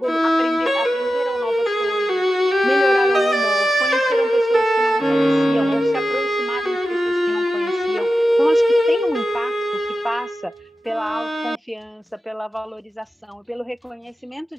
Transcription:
0.05 E4
0.65 C#5
0.85 B4
1.45 A#4
1.66 G#4
2.09 F#4
2.51 G4
3.14 D#5
3.32 D5
3.92 C5
4.11 A#4
4.54 A4
5.01 D#3 C#4
5.72 A#4
5.95 G#4
6.65 F#4
6.88 F4
7.66 F#4
7.97 A#4
9.14 G#4
10.90 D#4

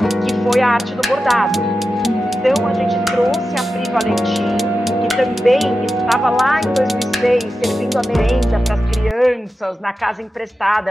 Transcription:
Already playing: F#3
0.00 G#2 G#3 B3 D#4 F#4 A#4
0.05 B4
0.11 closed hi-hat
0.29 closed hi-hat
0.53 closed hi-hat
0.80 closed hi-hat
1.03 G#5, finger snap, closed hi-hat
1.30 closed hi-hat
1.53 G#2 G#3 F#4 A#4, closed hi-hat
1.58 B4
1.82 closed hi-hat
2.05 F#5, closed hi-hat
2.33 closed hi-hat
2.54 G#2 G#3 F#4 A#4 F5, closed hi-hat
2.59 B4
3.07 finger snap, closed hi-hat
3.34 closed hi-hat
3.57 F5, open hi-hat
3.85 closed hi-hat
4.01 closed hi-hat
4.07 G#2 G#3 F#4 A#4
4.12 C#5
4.18 closed hi-hat
4.36 closed hi-hat
4.59 closed hi-hat
4.85 G#2 G#3 F#4 A#4, closed hi-hat
4.90 B4
5.10 F#5, finger snap, closed hi-hat
5.38 closed hi-hat
5.60 G#2 G#3 F#4 A#4, closed hi-hat
5.64 B4
5.89 closed hi-hat
6.12 G#5, closed hi-hat
6.39 closed hi-hat
6.61 G#2 G#3 F#4 A#4 F#5, closed hi-hat
6.66 C#5
6.76 closed hi-hat
6.90 closed hi-hat
7.02 closed hi-hat
7.13 finger snap, closed hi-hat
7.41 closed hi-hat
7.63 G#2 G#3 F#4 A#4, open hi-hat
7.68 C#5
7.92 closed hi-hat
8.03 closed hi-hat
8.14 A#1 A#2 A#3 D4 F4 G#4, kick, closed hi-hat
8.19 D5
8.29 closed hi-hat
8.43 closed hi-hat
8.66 closed hi-hat
8.93 closed hi-hat

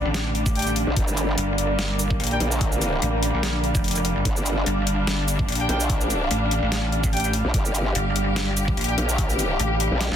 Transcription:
Already playing: D3 G3 D4 D5 F5
0.05 A1
0.14 snare, closed hi-hat
0.35 closed hi-hat
0.46 kick, shaker
0.55 D4 G4 G5, closed hi-hat
0.59 closed hi-hat
0.62 closed hi-hat
0.67 closed hi-hat, shaker
0.76 open hi-hat
0.87 A#1
0.96 G1 A#3, kick, closed hi-hat
1.08 shaker
1.17 closed hi-hat, shaker
1.38 G1, closed hi-hat
1.58 closed hi-hat
1.79 snare, closed hi-hat
1.99 closed hi-hat, shaker
2.10 kick
2.20 A#1, closed hi-hat
2.24 closed hi-hat
2.27 closed hi-hat
2.31 D4 G4 G5, closed hi-hat
2.40 A#1, open hi-hat
2.52 shaker
2.61 kick, closed hi-hat
2.72 shaker
2.81 closed hi-hat, shaker
3.02 A1, closed hi-hat
3.23 closed hi-hat
3.34 A#1
3.43 snare, closed hi-hat
3.64 closed hi-hat
3.75 F1, kick, shaker
3.84 closed hi-hat
3.88 closed hi-hat
3.91 closed hi-hat
3.95 closed hi-hat, shaker
4.05 open hi-hat
4.16 G1
4.25 G1 D4, kick, closed hi-hat
4.36 shaker
4.46 closed hi-hat, shaker
4.66 G1, closed hi-hat
4.87 closed hi-hat
5.07 snare, closed hi-hat
5.28 closed hi-hat, shaker
5.39 kick
5.49 A#1, closed hi-hat
5.52 closed hi-hat
5.55 closed hi-hat
5.60 D4 G4 G5, closed hi-hat
5.69 A#1 D4 G4 G5, open hi-hat
5.80 shaker
5.90 kick, closed hi-hat
6.01 shaker
6.10 closed hi-hat, shaker
6.31 A1, closed hi-hat
6.51 closed hi-hat
6.63 A1
6.72 snare, closed hi-hat
6.92 closed hi-hat
7.04 kick, shaker
7.13 D4 G4 G5, closed hi-hat
7.17 closed hi-hat
7.20 closed hi-hat
7.24 shaker
7.33 open hi-hat
7.45 A#1
7.54 G1 G4, kick, closed hi-hat
7.65 shaker
7.75 closed hi-hat, shaker
7.95 G1, closed hi-hat
8.16 closed hi-hat
8.36 snare, closed hi-hat
8.57 closed hi-hat, shaker
8.68 kick
8.77 A#1, closed hi-hat
8.81 closed hi-hat
8.84 closed hi-hat
8.88 D4 G4 G5, closed hi-hat
8.98 A#1, open hi-hat
9.09 shaker
9.18 kick, closed hi-hat
9.30 shaker
9.39 closed hi-hat, shaker
9.60 A1, closed hi-hat
9.80 closed hi-hat
9.91 A#1
10.01 snare, closed hi-hat
10.12 G1, snare

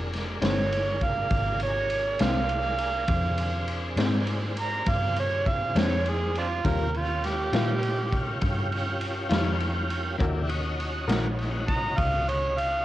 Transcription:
Already playing: F1 A#3 D4 G#4
0.13 snare, ride
0.42 G1 A#2 G#3 C4 D4 C#5, snare, ride
0.72 ride
1.01 F5, kick, ride
1.30 G#1, kick, ride
1.60 C#5, ride
1.90 ride
2.19 C2 A#2 G#3 C4 D4 F5, snare, ride
2.49 ride
2.79 ride
3.08 F2 C4 D4 G#4, kick, ride
3.38 ride
3.68 ride
3.96 G#2 A#2 G#3 C4 D4, snare, ride
4.27 ride
4.57 A#5, ride
4.86 G2 F5, kick, ride
5.16 C#5, ride
5.46 F5, kick, ride
5.75 F2 A#2 G#3 C4 D4 C#5, snare, ride
6.05 G#4, ride
6.35 C4 D4 F4, ride
6.64 D#2 D#3 G3 C#4 F4 G4 A#4, kick, ride
6.94 F4, ride
7.24 G4, snare, ride
7.53 A#2 D#3 G3 C#4 F4, snare, ride
7.83 ride
8.12 kick, ride
8.41 G2, kick, ride
8.72 ride
9.01 ride
9.29 F2 D#3 G3 C#4 F4, snare, ride
9.60 ride
9.90 ride
10.18 D#2 D#3 C#4 D4 E4 F#4 G4 A#4, kick, ride
10.49 C#4 D#4 F#4, ride
10.80 ride
11.08 A#1 D#3 C#4 F#4 A#4, snare, ride
11.39 ride
11.69 A#5, kick, ride
11.98 C#2 F5, kick, ride
12.29 C#5, ride
12.58 F5, ride

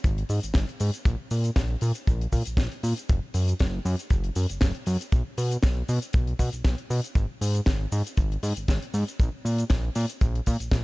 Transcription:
0.04 G#1, kick, closed hi-hat, cabasa
0.18 closed hi-hat
0.29 G#2, open hi-hat, cabasa
0.43 G#1, closed hi-hat, cabasa
0.54 G#1, kick, snare, closed hi-hat, cabasa
0.69 closed hi-hat
0.80 G#2, open hi-hat, cabasa
0.94 closed hi-hat, cabasa
1.05 A#1, kick, closed hi-hat, cabasa
1.31 A#2, open hi-hat, cabasa
1.44 closed hi-hat, cabasa
1.56 A#1, kick, snare, closed hi-hat, cabasa
1.81 A#2, open hi-hat, cabasa
1.95 closed hi-hat, cabasa
2.07 A#1, kick, closed hi-hat, cabasa
2.21 closed hi-hat
2.32 A#2, kick, open hi-hat, cabasa
2.45 A#1, closed hi-hat, cabasa
2.57 A#1, kick, snare, closed hi-hat, cabasa
2.72 closed hi-hat
2.83 A#2, open hi-hat, cabasa
2.98 closed hi-hat, cabasa
3.09 F#1, kick, closed hi-hat, cabasa
3.34 F#2, open hi-hat, cabasa
3.48 closed hi-hat, cabasa
3.59 F#1, kick, snare, closed hi-hat, cabasa
3.85 F#2, open hi-hat, cabasa
3.99 closed hi-hat, cabasa
4.10 F#1, kick, closed hi-hat, cabasa
4.24 closed hi-hat
4.35 F#2, open hi-hat, cabasa
4.50 F#1, closed hi-hat, cabasa
4.61 F#1, kick, snare, closed hi-hat, cabasa
4.75 closed hi-hat
4.86 F#2, open hi-hat, cabasa
5.01 closed hi-hat, cabasa
5.12 B1, kick, closed hi-hat, cabasa
5.38 B2, open hi-hat, cabasa
5.51 closed hi-hat, cabasa
5.63 B1, kick, snare, closed hi-hat, cabasa
5.89 B2, open hi-hat, cabasa
6.02 closed hi-hat, cabasa
6.13 B1, kick, closed hi-hat, cabasa
6.27 closed hi-hat
6.39 B2, kick, open hi-hat, cabasa
6.53 B1, closed hi-hat, cabasa
6.64 B1, kick, snare, closed hi-hat, cabasa
6.78 closed hi-hat
6.90 B2, open hi-hat, cabasa
7.04 closed hi-hat, cabasa
7.15 G#1, kick, closed hi-hat, cabasa
7.41 G#2, open hi-hat, cabasa
7.55 closed hi-hat, cabasa
7.66 G#1, kick, snare, closed hi-hat, cabasa
7.92 G#2, open hi-hat, cabasa
8.07 closed hi-hat, cabasa
8.17 G#1, kick, closed hi-hat, cabasa
8.32 closed hi-hat
8.43 G#2, open hi-hat, cabasa
8.56 G#1, closed hi-hat, cabasa
8.68 G#1, kick, snare, closed hi-hat, cabasa
8.82 closed hi-hat
8.94 G#2, open hi-hat, cabasa
9.08 closed hi-hat, cabasa
9.20 A#1, kick, closed hi-hat, cabasa
9.45 A#2, open hi-hat, cabasa
9.58 closed hi-hat, cabasa
9.70 A#1, kick, snare, closed hi-hat, cabasa
9.95 A#2, open hi-hat, cabasa
10.09 closed hi-hat, cabasa
10.21 A#1, kick, closed hi-hat, cabasa
10.35 closed hi-hat
10.46 A#2, kick, open hi-hat, cabasa
10.60 A#1, closed hi-hat, cabasa
10.71 A#1, kick, snare, closed hi-hat, cabasa

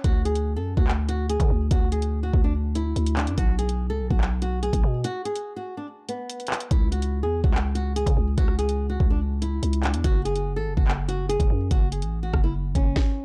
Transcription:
0.04 D2 F#4, kick, closed hi-hat
0.25 G#4, closed hi-hat
0.35 closed hi-hat
0.56 F#2 A4
0.77 D2 F#4, kick
0.88 clap
1.09 F#4, closed hi-hat
1.29 G#4, closed hi-hat
1.40 D3, kick, closed hi-hat
1.50 D2
1.71 D2 F#4, kick, closed hi-hat
1.92 G#4, closed hi-hat
2.02 closed hi-hat
2.23 F#4
2.33 D2, kick
2.44 D4
2.75 E4, closed hi-hat
2.96 D2, closed hi-hat
3.06 closed hi-hat
3.17 D4, clap, closed hi-hat
3.27 F#2, closed hi-hat
3.38 B1 F#4, kick, closed hi-hat
3.59 G#4, closed hi-hat
3.69 closed hi-hat
3.90 C#2 A4
4.00 B1
4.10 B1 F#4, kick
4.21 clap
4.42 F#4, closed hi-hat
4.63 G#4, closed hi-hat
4.73 B1, kick, closed hi-hat
4.84 B2
5.04 F#4, closed hi-hat
5.25 G#4, closed hi-hat
5.36 closed hi-hat
5.56 F#4
5.77 D4
6.09 B3, closed hi-hat
6.30 closed hi-hat
6.40 closed hi-hat
6.47 clap, closed hi-hat
6.54 closed hi-hat
6.60 closed hi-hat
6.71 C#2 E4, kick, closed hi-hat
6.92 F#4, closed hi-hat
7.02 closed hi-hat
7.23 E2 G#4
7.44 C#2 F#4, kick
7.54 clap
7.75 F#4, closed hi-hat
7.96 G#4, closed hi-hat
8.06 C#3, kick, closed hi-hat
8.17 C#2
8.38 C#2 F#4, kick, closed hi-hat
8.48 cross-stick
8.59 G#4, closed hi-hat
8.69 closed hi-hat
8.90 F#4
9.00 C#2, kick
9.10 D4
9.42 E4, closed hi-hat
9.63 C#2, closed hi-hat
9.73 closed hi-hat
9.83 D4, clap, closed hi-hat
9.94 E2, closed hi-hat
10.04 F#1 F#4, kick, closed hi-hat
10.25 G#4, closed hi-hat
10.36 closed hi-hat
10.56 G#1 A4
10.67 F#1
10.77 F#1 F#4, kick
10.88 clap
11.08 F#4, closed hi-hat
11.29 G#4, closed hi-hat
11.40 F#1, kick, closed hi-hat
11.50 F#2
11.71 F#1 F#4, kick, closed hi-hat
11.92 G#4, closed hi-hat
12.02 A1, closed hi-hat
12.23 F#4
12.33 F#1, kick, cross-stick
12.44 E4
12.75 F#1 C#4, kick, closed hi-hat
12.96 kick, snare

